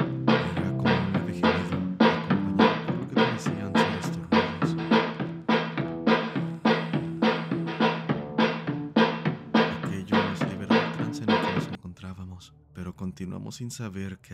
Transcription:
0.00 C2
0.28 snare
0.57 C2, kick
0.85 snare
1.14 F2, kick
1.43 snare
1.72 F#2, kick
2.00 snare
2.30 G2, kick
2.59 snare
2.88 F2, kick
3.02 G1
3.15 B1, snare
3.30 D2
3.46 E2, kick
3.75 snare
3.89 snare
4.04 E3, kick
4.32 snare
4.62 E2, kick
4.76 snare
4.91 snare
5.20 E2, kick
5.48 snare
5.77 E2, kick
6.07 snare
6.21 snare
6.35 E3, kick
6.65 snare
6.93 E2, kick
7.22 snare
7.51 E2, kick
7.66 snare
7.80 snare
8.09 D2, kick
8.38 snare
8.67 D3, kick
8.96 snare
9.25 D2, kick
9.54 snare
9.83 D2, kick
10.12 snare
10.41 D2, kick
10.70 snare
10.99 D3, kick
11.28 snare
11.42 snare
11.56 D2, kick
11.71 snare

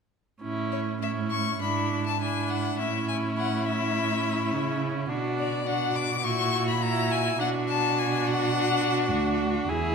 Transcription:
0.42 A2 C#4 E4
0.72 C#5
1.02 C#4 E4 E5
1.31 C#6
1.61 G#2 D4 E4 B5
2.06 A5
2.20 D4 E4 G#5
2.50 F#5
2.78 A2 C#4 E4 E5
3.08 G#5
3.37 F#5
3.66 E5
4.52 C#3
5.09 B2 D4 F#4
5.39 D5
5.66 D4 F#4 F#5
5.95 D6
6.23 A#2 E4 F#4 C#6
6.68 B5
6.80 E4 F#4 A#5
7.11 G#5
7.39 B2 D4 F#4 F#5
7.68 A5
7.98 G#5
8.26 F#5
9.10 D2
9.68 E2 E4 G#4

